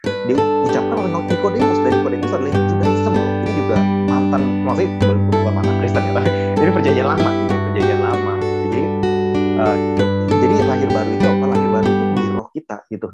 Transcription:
<<
  \new Staff \with { instrumentName = "Nylon-string guitar" } { \time 4/4 \key g \major \tempo 4 = 97 b'8 a'8 g'4 b'8 a'8 g'8 fis'8 | g'8 a'8 g'2 r4 | b'8 a'8 g'4 b'8 a'8 g'8 e'8 | fis'8 g'8 fis'2 r4 |
b'8 a'8 g'4 b'8 a'8 g'8 fis'8 | }
  \new Staff \with { instrumentName = "Steel-string acoustic guitar" } { \time 4/4 \key g \major g,8 d'8 b8 g'8 g8 d'8 b4 | g,8 d'8 b8 g'8 g8 d'8 b8 g'8 | g,8 e'8 b8 g'8 g8 e'8 b8 g'8 | g,8 fis'8 d'8 a'8 g8 fis'8 d'8 a'8 |
g,8 d'8 b8 g'8 g8 d'8 b4 | }
>>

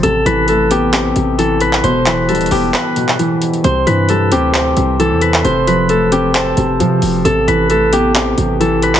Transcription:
<<
  \new Staff \with { instrumentName = "Harp" } { \time 4/4 \key a \minor \tempo 4 = 133 a'8 b'8 a'8 g'8 g'4 a'8 b'8 | c''8 b'8 a'8 g'8 b'2 | c''8 b'8 a'8 g'8 g'4 a'8 b'8 | c''8 b'8 a'8 g'8 a'2 |
a'8 b'8 a'8 g'8 g'4 a'8 b'8 | }
  \new Staff \with { instrumentName = "Grand piano" } { \clef bass \time 4/4 \key a \minor c8 e8 a8 b8 c'8 c8 e4 | b,8 e8 g8 b8 b'8 b,8 e4 | c8 e8 g8 c'8 c''8 c8 e4 | c8 f8 a8 c'8 c''8 c8 f4 |
c8 e8 a8 b8 c'8 c8 e4 | }
  \new Staff \with { instrumentName = "808-style bass" } { \clef bass \time 4/4 \key a \minor a,,8 a,,2 a,,4. | e,,4 d,,16 e,,16 e,,8 r2 | c,8 g,4 d,4 c,8. e,8. | f,,2~ f,,8 f,,8 c8 f,,8 |
a,,8 a,,2 a,,4. | }
  \new DrumStaff \with { instrumentName = "Drums" } \drummode { \time 4/4 hh8 hh8 hh8 hh8 <hc hh>8 hh8 hh8 hh16 hc16 | hh8 <hc hh>8 hh32 hh32 hh32 hh32 hho8 <hc hh>8 hh16 hc16 hh8 hh16 hh16 | hh8 hh8 hh8 hh8 <hc hh>8 hh8 hh8 hh16 hc16 | hh8 hh8 hh8 hh8 <hc hh>8 hh8 hh8 hho8 |
hh8 hh8 hh8 hh8 <hc hh>8 hh8 hh8 hh16 hc16 | }
>>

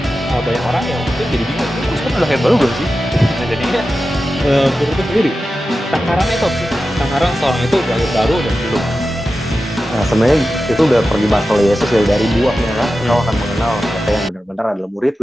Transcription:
<<
  \new Staff \with { instrumentName = "Lead electric guitar" } { \time 4/4 \key e \minor \tempo 4 = 118 <e' e''>4 <b b'>4 r4. <a a'>16 <b b'>16~ | <b b'>8. <d' d''>8. <e' e''>4 <d' d''>4 <cis' cis''>8~ | <cis' cis''>8 <b b'>8 <a a'>8 <g g'>2 r8 | e''4 b'4 g'4 a'4 |
b'4 e''4 r2 | e''4 b'4 g'4 b'4 | cis''4 b'4 r4 e''4 | }
  \new Staff \with { instrumentName = "Distorted electric guitar" } { \clef bass \time 4/4 \key e \minor <fis, cis fis>8 <d a d'>8 <e, b,>8 <e, b,>8 <e, b, e>8 <a, e a>4 <d a d'>8 | <e, b, e>8 <e, b,>8 <fis, cis fis>8 <b, fis b>8 <a, e a>8 <e, b,>8 <b, fis b>8 <fis, cis fis>8~ | <fis, cis fis>8 <d a d'>8 <e, b,>8 <fis, cis fis>8 <e, b, e>8 <d a d'>8 <g, d g>8 <e, b, e>8 | <e, b, e>8 <e, b,>8 <fis, cis fis>8 <b, fis b>8 <a, e a>8 <e, b,>8 <b, fis b>8 <fis, cis fis>8~ |
<fis, cis fis>8 <d a d'>8 <e, b,>8 <e, b,>8 <e, b, e>8 <a, e a>4 <d a d'>8 | <e, b, e>8 <e, b,>8 <fis, cis fis>8 <b, fis b>8 <a, e a>8 <e, b,>8 <b, fis b>8 <fis, cis fis>8~ | <fis, cis fis>8 <d a d'>8 <e, b,>8 <e, b,>8 <e, b, e>8 <a, e a>4 <d a d'>8 | }
  \new Staff \with { instrumentName = "Fingered electric bass" } { \clef bass \time 4/4 \key e \minor fis,,8 d,8 e,,8 e,,8 e,,8 a,,4 d,8 | e,,8 e,,8 fis,,8 b,,8 a,,8 e,,8 b,,8 fis,,8~ | fis,,8 d,8 e,,8 fis,,8 r2 | e,,8 e,,8 fis,,8 b,,8 a,,8 e,,8 b,,8 fis,,8~ |
fis,,8 d,8 e,,8 e,,8 e,,8 a,,4 d,8 | e,,8 e,,8 fis,,8 b,,8 a,,8 e,,8 b,,8 fis,,8~ | fis,,8 d,8 e,,8 e,,8 e,,8 a,,4 d,8 | }
  \new DrumStaff \with { instrumentName = "Drums" } \drummode { \time 4/4 <cymc bd>8 <cymc bd>8 <cymc sn>8 cymc8 <cymc bd>8 <cymc bd>8 <cymc sn>8 <cymc bd>8 | <cymc bd>8 cymc8 <cymc sn>8 <cymc bd>8 <cymc bd>8 cymc8 <cymc sn>8 <cymc bd>8 | <cymc bd>8 <cymc bd>8 <cymc sn>8 <cymc bd>8 r4 sn8 toml16 tomfh16 | <cymc bd>8 hho8 <hho sn>8 <hho bd>8 <hho bd>8 hho8 <hho sn>8 <cymc bd>8 |
bd8 <hho bd>8 <hho sn>16 sn16 hho8 <hho bd>8 <hho bd>8 <hho sn>8 <hho bd>8 | <cymc bd>8 hho8 <hho sn>16 sn16 <hho bd>8 <hho bd>8 hho8 <hho sn>8 <cymc bd>8 | bd8 <hho bd>8 <hho sn>8 hho8 <hho bd>8 <hho bd>8 <hho sn>8 <cymc bd>8 | }
>>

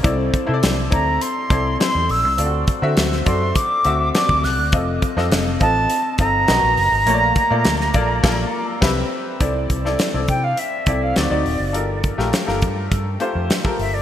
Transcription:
<<
  \new Staff \with { instrumentName = "Flute" } { \time 4/4 \key c \mixolydian \tempo 4 = 103 r4. bes''8 c'''4 c'''8 e'''8 | r4. c'''8 d'''4 d'''8 fis'''8 | r4. a''4 bes''4.~ | bes''2. r4 |
\key c \major r4. g''16 f''16 e''8. f''16 d''4~ | d''8 r2. e''16 d''16 | }
  \new Staff \with { instrumentName = "Grand piano" } { \time 4/4 \key c \mixolydian <c' e' a' d''>8. <c' e' a' c'' d''>8. <c' e' a' d''>4 <c' e' a' d''>8 <c' e' a' c''>4 | <c' f' fis' a' d''>8. <c' fis' a' e''>8. <c' fis' a' d''>4 <c' fis' a' e''>8 <c' fis' a' d''>4 | <c' f' a' ees''>8. <c' f' a' ees''>8. <c' f' a' ees''>4 <c' f' a' ees''>8 <b fis' ais' dis''>4 | <a bes f' des'' d''>8. <a bes f' d''>8. <bes f' a' d''>8 <bes f' a' d''>8 r8 <c' g' b' e''>8 r8 |
\key c \major <c' e' a' d''>8. <c' e' a' d''>8 <c' e' a' d''>4~ <c' e' a' d''>16 <c' e' a' d''>8 <c' ees' fis' d''>16 <c' ees' fis' d''>8. | <f' g' a' bes'>8. <a f' g' bes'>8 <f' g' a' bes'>4~ <f' g' a' bes'>16 <a f' g' c''>8. <f' g' a' bes'>8. | }
  \new Staff \with { instrumentName = "Fingered electric bass" } { \clef bass \time 4/4 \key c \mixolydian c,8 r16 c16 c,8 d,8 r8 c,8 r16 e,16 bes,,16 c,16 | d,8 r16 d16 d,8 fis,8 r8 d,8 r16 d,16 c,16 d,16 | f,,8 r16 f,16 f,,8 a,,8 r8 g,,8 b,,16 ais,,16 fis,,16 aes,,16 | bes,,8 r16 bes,16 d,8 bes,,8 bes,,8 r8 c,8 r8 |
\key c \major c,8 c,8 r16 c,16 c8 r8 c,8 d,16 d,16 ees,,16 fis,,16 | g,,8. bes,,16 r16 g,,16 g,8 g,8 r16 f,16 r8 g,,8 | }
  \new DrumStaff \with { instrumentName = "Drums" } \drummode { \time 4/4 <hh bd>8 <hh bd>8 <hh sn>8 <hh bd>8 hh8 <hh bd>8 <hh sn>8 hho8 | hh8 <hh bd>8 <hh sn>16 sn16 <hh bd>8 <hh bd>8 hh8 <hh sn>16 bd16 <hho sn>8 | <hh bd>8 <hh bd>16 sn16 <hh sn>8 <hh bd>8 hh8 <hh bd>8 <hh sn>8 hho8 | hh8 <hh bd>8 <hh sn>16 sn16 <hh bd>8 <cymc bd sn>4 <cymc bd sn>4 |
<hh bd>8 <hh bd>16 sn16 <hh sn>8 <hh bd>8 hh8 <hh bd>8 <hh sn>8 hho8 | hh8 <hh bd>16 sn16 <hh sn>16 sn16 <hh bd>8 <hh bd>8 hh8 <hh sn>16 bd16 hho8 | }
>>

